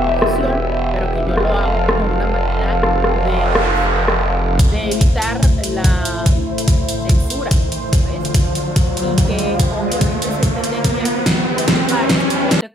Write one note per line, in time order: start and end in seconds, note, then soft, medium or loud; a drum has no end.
0.00 1.24 E1 medium
0.00 1.23 E3 medium
0.00 1.23 B3 medium
0.00 1.23 G4 medium
0.00 1.23 E5 medium
0.22 cross-stick medium
1.26 4.58 F1 medium
1.26 4.56 F3 medium
1.26 4.56 C4 medium
1.26 4.56 A4 medium
1.26 4.56 F5 medium
1.37 cross-stick medium
1.89 cross-stick medium
2.83 cross-stick medium
2.93 noise sweep medium
3.04 cross-stick soft
3.55 cross-stick medium
4.08 cross-stick medium
4.59 7.89 A2 medium
4.59 7.89 A3 medium
4.59 7.89 E4 medium
4.59 11.22 C5 medium
4.59 kick medium
4.59 closed hi-hat medium
4.59 riser medium
4.91 closed hi-hat medium
5.01 kick medium
5.01 closed hi-hat medium
5.22 closed hi-hat medium
5.43 kick medium
5.43 closed hi-hat medium
5.64 closed hi-hat medium
5.84 kick medium
5.84 closed hi-hat medium
6.05 closed hi-hat medium
6.26 kick medium
6.26 closed hi-hat medium
6.58 closed hi-hat medium
6.68 kick medium
6.68 closed hi-hat medium
6.89 closed hi-hat medium
7.09 kick medium
7.09 closed hi-hat medium
7.30 closed hi-hat soft
7.51 kick medium
7.51 closed hi-hat medium
7.72 closed hi-hat medium
7.93 11.23 D2 medium
7.93 11.23 D3 medium
7.93 11.23 F4 medium
7.93 kick medium
7.93 closed hi-hat medium
8.25 closed hi-hat soft
8.34 kick medium
8.34 closed hi-hat medium
8.55 closed hi-hat medium
8.76 kick loud
8.76 closed hi-hat medium
8.97 closed hi-hat soft
9.18 kick medium
9.18 closed hi-hat medium
9.39 closed hi-hat soft
9.59 kick medium
9.59 closed hi-hat medium
9.92 closed hi-hat soft
10.01 kick loud
10.01 closed hi-hat medium
10.22 closed hi-hat soft
10.43 kick loud
10.43 closed hi-hat medium
10.64 closed hi-hat soft
10.84 kick medium
10.84 closed hi-hat medium
11.05 closed hi-hat soft
11.26 12.61 E2 medium
11.26 12.61 E3 medium
11.26 12.61 G4 medium
11.26 12.61 B4 medium
11.26 kick loud
11.26 snare soft
11.26 closed hi-hat medium
11.58 closed hi-hat soft
11.68 kick loud
11.68 snare medium
11.68 closed hi-hat medium
11.89 closed hi-hat medium
12.09 kick loud
12.09 snare medium
12.09 closed hi-hat medium
12.30 closed hi-hat soft
12.51 kick medium
12.51 snare medium
12.51 closed hi-hat medium